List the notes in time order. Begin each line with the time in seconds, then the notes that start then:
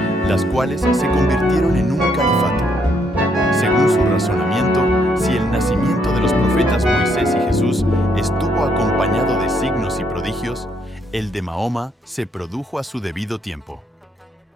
Already playing: F#2 G#2 E3 A3 C#4 E4 F#4 A4 E5
0.23 F#2 E3 A3 C#4
0.52 E2 F#2 E3 A3 C#4
0.81 D2 D3 F#3 A3 B3 C#4 G#4 C#5 E5 B5
0.98 C#3 F#3 A3 F#4 C#5 D5 A5, muted upright bass stroke
1.10 C#2 D3 F#3 A3 C#4
1.26 G#3 E4 A4 C#5 G#5
1.37 B1 D3 F#3 A3 C#4 D4 F#4 A4 C#5 F#5
1.56 C#4 E4 F#4 A4 E5
1.68 A1 D3 F#3 A3 C#4
1.86 muted upright bass stroke
1.97 C#2 C#3 D3 F3 G#3 B3 C#4 D4 F4 B4 F5 G#5 C#6
2.15 F3 G#3 B3 G#4 D5 F5 B5
2.26 G#1 C#3 F3 B3 D4
2.46 A3 F#4 B4 D5 A5
2.55 B1 B2 C#3 F3 G#3 B3 D4
2.59 F4 B4 D5 G#5
2.76 G#3 B3 D4 F4 G#4 B4 F5
2.84 D2 C#3 F3 B3 D4
3.02 muted upright bass stroke
3.13 F#2 C#3 E3 A3 C#4 F#4 C#5 E5 A5
3.33 C#3 E3 G#3 F#4 C#5 E5 G#5
3.42 F#2 G#2 E3 A3 C#4
3.62 A3 C#4 E4 F#4 A4 C#5 F#5
3.71 F#2 A2 E3 A3 C#4
3.90 A3 C#4 E4 F#4 A4 E5
4.00 F#2 G#2 E3 A3 C#4
4.20 A3 C#4 E4 F#4 A4 C#5 F#5
4.29 F#2 E3 A3 C#4
4.59 E2 F#2 E3 A3 C#4
4.88 D2 F#2 E3 A3 C#4
5.17 C#2 F#2 C#3 E3 F#3 A3 C#4 E4 A4
5.46 B1 B2 D3 F#3 A3 B3 D4 F#4 B4
5.75 A#1 B2 F#3 A3 C#4 D4 F#4 C#5
5.92 F#3 A3 B3 D4 F#4 A4 D5, muted upright bass stroke
6.03 A1 B2 F#3 A3 D4
6.22 F#3 B3 C#4 D4 A4
6.33 B1 B2 F#3 A3 D4
6.51 F3 B3 C#4 D4 E4 F#4 A4 B4 E5
6.61 C#2 B2 C#3 F3 G#3 B3 D4 F4 B4 D5 G#5
6.80 G#3 B3 D4 F#4 G#4 B4 F#5
6.91 G#2 C#3 F3 B3 D4
7.09 G#3 B3 D4 F4 G#4 B4 F5, muted upright bass stroke
7.20 F2 C#3 F3 G#3 B3 C#4 D4 F4 G#4 B4 F5
7.49 G#2 C#3 F3 B3 C#4 D4 G#4
7.68 F#2
7.73 F#2 F#3
7.78 F#1 F#2 C#3 E3 A3 E4 A4 C#5 F#5
7.86 A3 E4
7.92 C#4 A4